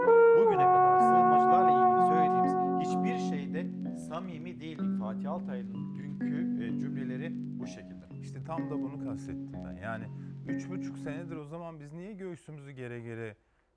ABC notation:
X:1
M:4/4
L:1/8
Q:1/4=63
K:F#phr
V:1 name="Flugelhorn"
^A F6 z | z8 | z8 |]
V:2 name="Tine electric piano" clef=bass
F,, C, ^A,2 F, C F,2 | E,, B,, G,2 D, B, D,2 | F,, C, C2 F,, C, C2 |]